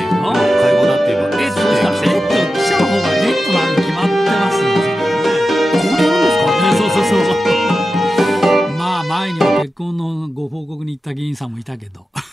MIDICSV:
0, 0, Header, 1, 7, 480
1, 0, Start_track
1, 0, Tempo, 489796
1, 339, Time_signature, 4, 2, 24, 8
1, 9439, End_track
2, 0, Start_track
2, 0, Title_t, "Violin"
2, 0, Program_c, 0, 40
2, 0, Note_on_c, 0, 69, 81
2, 106, Note_off_c, 0, 69, 0
2, 346, Note_on_c, 0, 74, 106
2, 1263, Note_off_c, 0, 74, 0
2, 1542, Note_on_c, 0, 71, 86
2, 2019, Note_on_c, 0, 74, 92
2, 2033, Note_off_c, 0, 71, 0
2, 2251, Note_off_c, 0, 74, 0
2, 2257, Note_on_c, 0, 75, 95
2, 2365, Note_off_c, 0, 75, 0
2, 2495, Note_on_c, 0, 77, 99
2, 2989, Note_on_c, 0, 75, 104
2, 3003, Note_off_c, 0, 77, 0
2, 3223, Note_off_c, 0, 75, 0
2, 3228, Note_on_c, 0, 72, 105
2, 3670, Note_off_c, 0, 72, 0
2, 3710, Note_on_c, 0, 70, 87
2, 3942, Note_on_c, 0, 67, 100
2, 3957, Note_off_c, 0, 70, 0
2, 4417, Note_off_c, 0, 67, 0
2, 4423, Note_on_c, 0, 67, 89
2, 4867, Note_off_c, 0, 67, 0
2, 4907, Note_on_c, 0, 70, 99
2, 5629, Note_on_c, 0, 77, 97
2, 5644, Note_off_c, 0, 70, 0
2, 5871, Note_on_c, 0, 75, 104
2, 5885, Note_off_c, 0, 77, 0
2, 6345, Note_off_c, 0, 75, 0
2, 6356, Note_on_c, 0, 72, 89
2, 6843, Note_on_c, 0, 70, 100
2, 6858, Note_off_c, 0, 72, 0
2, 7320, Note_on_c, 0, 72, 91
2, 7335, Note_off_c, 0, 70, 0
2, 7791, Note_off_c, 0, 72, 0
2, 7800, Note_on_c, 0, 70, 81
2, 8038, Note_on_c, 0, 71, 82
2, 8053, Note_off_c, 0, 70, 0
2, 9439, Note_off_c, 0, 71, 0
2, 9439, End_track
3, 0, Start_track
3, 0, Title_t, "Cuban tres"
3, 0, Program_c, 1, 25
3, 0, Note_on_c, 1, 69, 70
3, 323, Note_off_c, 1, 69, 0
3, 338, Note_on_c, 1, 59, 78
3, 804, Note_off_c, 1, 59, 0
3, 814, Note_on_c, 1, 62, 63
3, 1281, Note_off_c, 1, 62, 0
3, 1296, Note_on_c, 1, 59, 74
3, 1529, Note_off_c, 1, 59, 0
3, 1536, Note_on_c, 1, 62, 75
3, 2002, Note_off_c, 1, 62, 0
3, 2020, Note_on_c, 1, 72, 75
3, 2484, Note_off_c, 1, 72, 0
3, 2495, Note_on_c, 1, 67, 69
3, 2729, Note_off_c, 1, 67, 0
3, 2739, Note_on_c, 1, 72, 58
3, 2971, Note_off_c, 1, 72, 0
3, 2977, Note_on_c, 1, 67, 71
3, 3443, Note_off_c, 1, 67, 0
3, 3456, Note_on_c, 1, 72, 67
3, 3690, Note_off_c, 1, 72, 0
3, 3699, Note_on_c, 1, 67, 66
3, 4164, Note_off_c, 1, 67, 0
3, 4180, Note_on_c, 1, 58, 76
3, 4645, Note_off_c, 1, 58, 0
3, 4665, Note_on_c, 1, 63, 59
3, 5128, Note_off_c, 1, 63, 0
3, 5142, Note_on_c, 1, 58, 78
3, 5374, Note_off_c, 1, 58, 0
3, 5381, Note_on_c, 1, 63, 76
3, 5846, Note_off_c, 1, 63, 0
3, 5860, Note_on_c, 1, 70, 72
3, 6326, Note_off_c, 1, 70, 0
3, 6344, Note_on_c, 1, 68, 77
3, 6575, Note_off_c, 1, 68, 0
3, 6583, Note_on_c, 1, 70, 58
3, 6815, Note_off_c, 1, 70, 0
3, 6820, Note_on_c, 1, 68, 74
3, 7286, Note_off_c, 1, 68, 0
3, 7302, Note_on_c, 1, 70, 76
3, 7534, Note_off_c, 1, 70, 0
3, 7539, Note_on_c, 1, 68, 65
3, 8005, Note_off_c, 1, 68, 0
3, 8018, Note_on_c, 1, 59, 95
3, 8025, Note_on_c, 1, 62, 93
3, 8028, Note_on_c, 1, 67, 78
3, 8175, Note_off_c, 1, 59, 0
3, 8175, Note_off_c, 1, 67, 0
3, 8176, Note_off_c, 1, 62, 0
3, 8257, Note_on_c, 1, 67, 101
3, 8261, Note_on_c, 1, 62, 99
3, 8267, Note_on_c, 1, 59, 90
3, 8413, Note_off_c, 1, 62, 0
3, 8413, Note_off_c, 1, 67, 0
3, 8414, Note_off_c, 1, 59, 0
3, 9218, Note_on_c, 1, 67, 86
3, 9221, Note_on_c, 1, 62, 95
3, 9226, Note_on_c, 1, 59, 85
3, 9373, Note_off_c, 1, 62, 0
3, 9374, Note_off_c, 1, 59, 0
3, 9374, Note_off_c, 1, 67, 0
3, 9439, End_track
4, 0, Start_track
4, 0, Title_t, "Steel-string acoustic guitar"
4, 0, Program_c, 2, 25
4, 0, Note_on_c, 2, 50, 49
4, 0, Note_on_c, 2, 57, 50
4, 0, Note_on_c, 2, 60, 54
4, 0, Note_on_c, 2, 66, 53
4, 326, Note_off_c, 2, 50, 0
4, 329, Note_off_c, 2, 57, 0
4, 332, Note_off_c, 2, 60, 0
4, 332, Note_on_c, 2, 47, 72
4, 335, Note_off_c, 2, 66, 0
4, 339, Note_on_c, 2, 50, 81
4, 342, Note_on_c, 2, 55, 68
4, 347, Note_on_c, 2, 59, 76
4, 351, Note_on_c, 2, 67, 89
4, 801, Note_off_c, 2, 50, 0
4, 806, Note_off_c, 2, 47, 0
4, 811, Note_off_c, 2, 55, 0
4, 812, Note_on_c, 2, 50, 48
4, 813, Note_off_c, 2, 59, 0
4, 815, Note_off_c, 2, 67, 0
4, 821, Note_on_c, 2, 55, 50
4, 827, Note_on_c, 2, 59, 55
4, 831, Note_on_c, 2, 67, 52
4, 1040, Note_off_c, 2, 67, 0
4, 1046, Note_off_c, 2, 50, 0
4, 1046, Note_off_c, 2, 59, 0
4, 1050, Note_off_c, 2, 55, 0
4, 1052, Note_on_c, 2, 67, 66
4, 1058, Note_on_c, 2, 59, 61
4, 1065, Note_on_c, 2, 55, 62
4, 1069, Note_on_c, 2, 50, 62
4, 1286, Note_off_c, 2, 67, 0
4, 1288, Note_off_c, 2, 50, 0
4, 1288, Note_off_c, 2, 55, 0
4, 1288, Note_off_c, 2, 59, 0
4, 1531, Note_on_c, 2, 67, 71
4, 1537, Note_on_c, 2, 59, 57
4, 1543, Note_on_c, 2, 55, 56
4, 1546, Note_on_c, 2, 50, 54
4, 1753, Note_off_c, 2, 50, 0
4, 1762, Note_off_c, 2, 55, 0
4, 1765, Note_off_c, 2, 67, 0
4, 1765, Note_on_c, 2, 50, 50
4, 1768, Note_off_c, 2, 59, 0
4, 1774, Note_on_c, 2, 55, 49
4, 1778, Note_on_c, 2, 59, 58
4, 1782, Note_on_c, 2, 67, 51
4, 2241, Note_off_c, 2, 55, 0
4, 2242, Note_off_c, 2, 50, 0
4, 2245, Note_on_c, 2, 48, 78
4, 2248, Note_off_c, 2, 59, 0
4, 2250, Note_off_c, 2, 67, 0
4, 2251, Note_on_c, 2, 51, 72
4, 2253, Note_on_c, 2, 55, 73
4, 2258, Note_on_c, 2, 60, 81
4, 2262, Note_on_c, 2, 67, 74
4, 2717, Note_off_c, 2, 51, 0
4, 2722, Note_off_c, 2, 48, 0
4, 2724, Note_off_c, 2, 55, 0
4, 2728, Note_off_c, 2, 60, 0
4, 2729, Note_on_c, 2, 51, 49
4, 2730, Note_off_c, 2, 67, 0
4, 2735, Note_on_c, 2, 55, 47
4, 2744, Note_on_c, 2, 60, 52
4, 2747, Note_on_c, 2, 67, 54
4, 2960, Note_off_c, 2, 67, 0
4, 2964, Note_off_c, 2, 51, 0
4, 2967, Note_off_c, 2, 55, 0
4, 2967, Note_off_c, 2, 60, 0
4, 2972, Note_on_c, 2, 67, 65
4, 2979, Note_on_c, 2, 60, 64
4, 2984, Note_on_c, 2, 55, 65
4, 2990, Note_on_c, 2, 51, 57
4, 3205, Note_off_c, 2, 67, 0
4, 3206, Note_off_c, 2, 51, 0
4, 3209, Note_off_c, 2, 55, 0
4, 3209, Note_off_c, 2, 60, 0
4, 3449, Note_on_c, 2, 67, 65
4, 3458, Note_on_c, 2, 60, 56
4, 3463, Note_on_c, 2, 55, 56
4, 3467, Note_on_c, 2, 51, 55
4, 3675, Note_off_c, 2, 51, 0
4, 3684, Note_off_c, 2, 55, 0
4, 3684, Note_off_c, 2, 67, 0
4, 3687, Note_on_c, 2, 51, 50
4, 3688, Note_off_c, 2, 60, 0
4, 3696, Note_on_c, 2, 55, 50
4, 3702, Note_on_c, 2, 60, 52
4, 3706, Note_on_c, 2, 67, 53
4, 4163, Note_off_c, 2, 51, 0
4, 4168, Note_off_c, 2, 55, 0
4, 4170, Note_off_c, 2, 60, 0
4, 4173, Note_off_c, 2, 67, 0
4, 4173, Note_on_c, 2, 53, 65
4, 4178, Note_on_c, 2, 55, 80
4, 4187, Note_on_c, 2, 63, 80
4, 4190, Note_on_c, 2, 67, 82
4, 4638, Note_off_c, 2, 53, 0
4, 4643, Note_off_c, 2, 55, 0
4, 4649, Note_off_c, 2, 63, 0
4, 4650, Note_on_c, 2, 53, 50
4, 4655, Note_off_c, 2, 67, 0
4, 4655, Note_on_c, 2, 55, 51
4, 4661, Note_on_c, 2, 63, 57
4, 4667, Note_on_c, 2, 67, 58
4, 4881, Note_off_c, 2, 67, 0
4, 4885, Note_off_c, 2, 53, 0
4, 4887, Note_off_c, 2, 55, 0
4, 4890, Note_off_c, 2, 63, 0
4, 4892, Note_on_c, 2, 67, 62
4, 4903, Note_on_c, 2, 63, 67
4, 4911, Note_on_c, 2, 55, 57
4, 5126, Note_off_c, 2, 67, 0
4, 5130, Note_off_c, 2, 55, 0
4, 5131, Note_off_c, 2, 63, 0
4, 5374, Note_on_c, 2, 67, 74
4, 5384, Note_on_c, 2, 63, 57
4, 5391, Note_on_c, 2, 55, 56
4, 5607, Note_off_c, 2, 67, 0
4, 5608, Note_off_c, 2, 55, 0
4, 5612, Note_off_c, 2, 63, 0
4, 5615, Note_on_c, 2, 53, 50
4, 5620, Note_on_c, 2, 55, 53
4, 5628, Note_on_c, 2, 63, 46
4, 5630, Note_on_c, 2, 67, 54
4, 6088, Note_off_c, 2, 53, 0
4, 6090, Note_off_c, 2, 55, 0
4, 6094, Note_off_c, 2, 63, 0
4, 6096, Note_off_c, 2, 67, 0
4, 6097, Note_on_c, 2, 56, 71
4, 6101, Note_on_c, 2, 58, 74
4, 6107, Note_on_c, 2, 63, 78
4, 6114, Note_on_c, 2, 68, 76
4, 6566, Note_off_c, 2, 56, 0
4, 6569, Note_off_c, 2, 58, 0
4, 6574, Note_off_c, 2, 63, 0
4, 6577, Note_on_c, 2, 56, 45
4, 6578, Note_off_c, 2, 68, 0
4, 6581, Note_on_c, 2, 58, 52
4, 6590, Note_on_c, 2, 63, 57
4, 6592, Note_on_c, 2, 68, 60
4, 6804, Note_off_c, 2, 68, 0
4, 6809, Note_off_c, 2, 56, 0
4, 6811, Note_off_c, 2, 58, 0
4, 6813, Note_off_c, 2, 63, 0
4, 6815, Note_on_c, 2, 68, 65
4, 6825, Note_on_c, 2, 63, 65
4, 6834, Note_on_c, 2, 58, 57
4, 7046, Note_off_c, 2, 58, 0
4, 7048, Note_off_c, 2, 68, 0
4, 7051, Note_off_c, 2, 63, 0
4, 7296, Note_on_c, 2, 68, 69
4, 7305, Note_on_c, 2, 63, 65
4, 7315, Note_on_c, 2, 58, 52
4, 7527, Note_off_c, 2, 58, 0
4, 7529, Note_off_c, 2, 68, 0
4, 7533, Note_on_c, 2, 56, 51
4, 7534, Note_off_c, 2, 63, 0
4, 7539, Note_on_c, 2, 58, 57
4, 7546, Note_on_c, 2, 63, 57
4, 7551, Note_on_c, 2, 68, 53
4, 8008, Note_off_c, 2, 56, 0
4, 8011, Note_off_c, 2, 58, 0
4, 8014, Note_off_c, 2, 63, 0
4, 8017, Note_off_c, 2, 68, 0
4, 8018, Note_on_c, 2, 55, 89
4, 8019, Note_on_c, 2, 62, 103
4, 8022, Note_on_c, 2, 59, 91
4, 8172, Note_off_c, 2, 59, 0
4, 8172, Note_off_c, 2, 62, 0
4, 8173, Note_off_c, 2, 55, 0
4, 8257, Note_on_c, 2, 59, 92
4, 8258, Note_on_c, 2, 62, 89
4, 8263, Note_on_c, 2, 55, 76
4, 8412, Note_off_c, 2, 62, 0
4, 8413, Note_off_c, 2, 55, 0
4, 8413, Note_off_c, 2, 59, 0
4, 9213, Note_on_c, 2, 59, 84
4, 9222, Note_on_c, 2, 62, 84
4, 9225, Note_on_c, 2, 55, 80
4, 9372, Note_off_c, 2, 55, 0
4, 9372, Note_off_c, 2, 59, 0
4, 9373, Note_off_c, 2, 62, 0
4, 9439, End_track
5, 0, Start_track
5, 0, Title_t, "Upright bass"
5, 0, Program_c, 3, 32
5, 0, Note_on_c, 3, 50, 77
5, 179, Note_off_c, 3, 50, 0
5, 334, Note_on_c, 3, 31, 85
5, 678, Note_off_c, 3, 31, 0
5, 692, Note_on_c, 3, 38, 82
5, 1151, Note_off_c, 3, 38, 0
5, 1172, Note_on_c, 3, 43, 79
5, 1517, Note_off_c, 3, 43, 0
5, 1531, Note_on_c, 3, 29, 85
5, 1750, Note_off_c, 3, 29, 0
5, 1771, Note_on_c, 3, 31, 79
5, 1990, Note_off_c, 3, 31, 0
5, 2013, Note_on_c, 3, 35, 79
5, 2231, Note_off_c, 3, 35, 0
5, 2254, Note_on_c, 3, 36, 93
5, 2598, Note_off_c, 3, 36, 0
5, 2614, Note_on_c, 3, 43, 80
5, 3072, Note_off_c, 3, 43, 0
5, 3093, Note_on_c, 3, 48, 71
5, 4016, Note_off_c, 3, 48, 0
5, 4172, Note_on_c, 3, 34, 85
5, 4517, Note_off_c, 3, 34, 0
5, 4537, Note_on_c, 3, 34, 78
5, 4994, Note_off_c, 3, 34, 0
5, 5019, Note_on_c, 3, 46, 78
5, 5941, Note_off_c, 3, 46, 0
5, 6099, Note_on_c, 3, 32, 92
5, 6442, Note_off_c, 3, 32, 0
5, 6458, Note_on_c, 3, 39, 86
5, 6916, Note_off_c, 3, 39, 0
5, 6942, Note_on_c, 3, 44, 75
5, 7862, Note_off_c, 3, 44, 0
5, 8019, Note_on_c, 3, 31, 93
5, 8198, Note_off_c, 3, 31, 0
5, 8257, Note_on_c, 3, 31, 91
5, 8438, Note_off_c, 3, 31, 0
5, 9216, Note_on_c, 3, 31, 92
5, 9396, Note_off_c, 3, 31, 0
5, 9439, End_track
6, 0, Start_track
6, 0, Title_t, "Muted steel-string acoustic guitar strokes"
6, 1296, Note_on_c, 9, 29, 61
6, 1394, Note_off_c, 9, 29, 0
6, 3214, Note_on_c, 9, 29, 61
6, 3312, Note_off_c, 9, 29, 0
6, 5139, Note_on_c, 9, 29, 61
6, 5237, Note_off_c, 9, 29, 0
6, 7055, Note_on_c, 9, 29, 59
6, 7153, Note_off_c, 9, 29, 0
6, 9439, End_track
7, 0, Start_track
7, 0, Title_t, "Drums"
7, 99, Note_on_c, 9, 60, 31
7, 110, Note_on_c, 9, 63, 74
7, 197, Note_off_c, 9, 60, 0
7, 208, Note_off_c, 9, 63, 0
7, 338, Note_on_c, 9, 60, 67
7, 342, Note_on_c, 9, 63, 33
7, 436, Note_off_c, 9, 60, 0
7, 440, Note_off_c, 9, 63, 0
7, 577, Note_on_c, 9, 60, 36
7, 586, Note_on_c, 9, 63, 34
7, 675, Note_off_c, 9, 60, 0
7, 684, Note_off_c, 9, 63, 0
7, 813, Note_on_c, 9, 60, 59
7, 821, Note_on_c, 9, 63, 58
7, 911, Note_off_c, 9, 60, 0
7, 919, Note_off_c, 9, 63, 0
7, 1055, Note_on_c, 9, 60, 34
7, 1061, Note_on_c, 9, 63, 32
7, 1153, Note_off_c, 9, 60, 0
7, 1159, Note_off_c, 9, 63, 0
7, 1295, Note_on_c, 9, 60, 66
7, 1306, Note_on_c, 9, 63, 35
7, 1393, Note_off_c, 9, 60, 0
7, 1404, Note_off_c, 9, 63, 0
7, 1541, Note_on_c, 9, 63, 33
7, 1639, Note_off_c, 9, 63, 0
7, 1779, Note_on_c, 9, 60, 34
7, 1779, Note_on_c, 9, 61, 77
7, 1780, Note_on_c, 9, 63, 78
7, 1877, Note_off_c, 9, 60, 0
7, 1877, Note_off_c, 9, 61, 0
7, 1878, Note_off_c, 9, 63, 0
7, 2015, Note_on_c, 9, 60, 33
7, 2017, Note_on_c, 9, 63, 85
7, 2113, Note_off_c, 9, 60, 0
7, 2115, Note_off_c, 9, 63, 0
7, 2257, Note_on_c, 9, 63, 34
7, 2258, Note_on_c, 9, 60, 69
7, 2355, Note_off_c, 9, 63, 0
7, 2356, Note_off_c, 9, 60, 0
7, 2495, Note_on_c, 9, 60, 37
7, 2499, Note_on_c, 9, 63, 33
7, 2593, Note_off_c, 9, 60, 0
7, 2597, Note_off_c, 9, 63, 0
7, 2738, Note_on_c, 9, 63, 84
7, 2739, Note_on_c, 9, 60, 55
7, 2836, Note_off_c, 9, 63, 0
7, 2837, Note_off_c, 9, 60, 0
7, 2980, Note_on_c, 9, 60, 36
7, 3078, Note_off_c, 9, 60, 0
7, 3216, Note_on_c, 9, 60, 68
7, 3221, Note_on_c, 9, 63, 33
7, 3314, Note_off_c, 9, 60, 0
7, 3319, Note_off_c, 9, 63, 0
7, 3458, Note_on_c, 9, 63, 34
7, 3556, Note_off_c, 9, 63, 0
7, 3697, Note_on_c, 9, 60, 31
7, 3697, Note_on_c, 9, 61, 74
7, 3700, Note_on_c, 9, 63, 73
7, 3795, Note_off_c, 9, 60, 0
7, 3795, Note_off_c, 9, 61, 0
7, 3798, Note_off_c, 9, 63, 0
7, 3938, Note_on_c, 9, 60, 31
7, 3942, Note_on_c, 9, 63, 79
7, 4036, Note_off_c, 9, 60, 0
7, 4040, Note_off_c, 9, 63, 0
7, 4178, Note_on_c, 9, 60, 64
7, 4179, Note_on_c, 9, 63, 35
7, 4276, Note_off_c, 9, 60, 0
7, 4277, Note_off_c, 9, 63, 0
7, 4421, Note_on_c, 9, 60, 36
7, 4424, Note_on_c, 9, 63, 33
7, 4519, Note_off_c, 9, 60, 0
7, 4522, Note_off_c, 9, 63, 0
7, 4660, Note_on_c, 9, 60, 50
7, 4667, Note_on_c, 9, 63, 62
7, 4758, Note_off_c, 9, 60, 0
7, 4765, Note_off_c, 9, 63, 0
7, 4900, Note_on_c, 9, 60, 34
7, 4909, Note_on_c, 9, 63, 33
7, 4998, Note_off_c, 9, 60, 0
7, 5007, Note_off_c, 9, 63, 0
7, 5138, Note_on_c, 9, 60, 70
7, 5147, Note_on_c, 9, 63, 34
7, 5236, Note_off_c, 9, 60, 0
7, 5245, Note_off_c, 9, 63, 0
7, 5388, Note_on_c, 9, 63, 33
7, 5486, Note_off_c, 9, 63, 0
7, 5620, Note_on_c, 9, 60, 33
7, 5620, Note_on_c, 9, 61, 77
7, 5625, Note_on_c, 9, 63, 70
7, 5718, Note_off_c, 9, 60, 0
7, 5718, Note_off_c, 9, 61, 0
7, 5723, Note_off_c, 9, 63, 0
7, 5859, Note_on_c, 9, 60, 33
7, 5865, Note_on_c, 9, 63, 80
7, 5957, Note_off_c, 9, 60, 0
7, 5963, Note_off_c, 9, 63, 0
7, 6098, Note_on_c, 9, 60, 65
7, 6110, Note_on_c, 9, 63, 35
7, 6196, Note_off_c, 9, 60, 0
7, 6208, Note_off_c, 9, 63, 0
7, 6337, Note_on_c, 9, 60, 34
7, 6344, Note_on_c, 9, 63, 34
7, 6435, Note_off_c, 9, 60, 0
7, 6442, Note_off_c, 9, 63, 0
7, 6577, Note_on_c, 9, 60, 50
7, 6582, Note_on_c, 9, 63, 97
7, 6675, Note_off_c, 9, 60, 0
7, 6680, Note_off_c, 9, 63, 0
7, 6820, Note_on_c, 9, 60, 33
7, 6918, Note_off_c, 9, 60, 0
7, 7058, Note_on_c, 9, 60, 70
7, 7067, Note_on_c, 9, 63, 36
7, 7156, Note_off_c, 9, 60, 0
7, 7165, Note_off_c, 9, 63, 0
7, 7306, Note_on_c, 9, 63, 31
7, 7404, Note_off_c, 9, 63, 0
7, 7539, Note_on_c, 9, 60, 32
7, 7539, Note_on_c, 9, 61, 73
7, 7542, Note_on_c, 9, 63, 81
7, 7637, Note_off_c, 9, 60, 0
7, 7637, Note_off_c, 9, 61, 0
7, 7640, Note_off_c, 9, 63, 0
7, 7779, Note_on_c, 9, 60, 32
7, 7781, Note_on_c, 9, 63, 77
7, 7877, Note_off_c, 9, 60, 0
7, 7879, Note_off_c, 9, 63, 0
7, 8017, Note_on_c, 9, 60, 91
7, 8023, Note_on_c, 9, 63, 95
7, 8115, Note_off_c, 9, 60, 0
7, 8121, Note_off_c, 9, 63, 0
7, 8257, Note_on_c, 9, 60, 99
7, 8263, Note_on_c, 9, 63, 99
7, 8355, Note_off_c, 9, 60, 0
7, 8361, Note_off_c, 9, 63, 0
7, 9217, Note_on_c, 9, 63, 95
7, 9219, Note_on_c, 9, 60, 98
7, 9315, Note_off_c, 9, 63, 0
7, 9317, Note_off_c, 9, 60, 0
7, 9439, End_track
0, 0, End_of_file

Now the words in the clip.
えーえー、でも会合だって言えば、えっ？て記者団は、ね、えっと、記者の方がえっ？となるに決まってますよ、それはね。ここでやるんですか？っていう感じになっちゃうと。そうそうそうまあ前には結婚のご報告に行った議員さんもいたけど。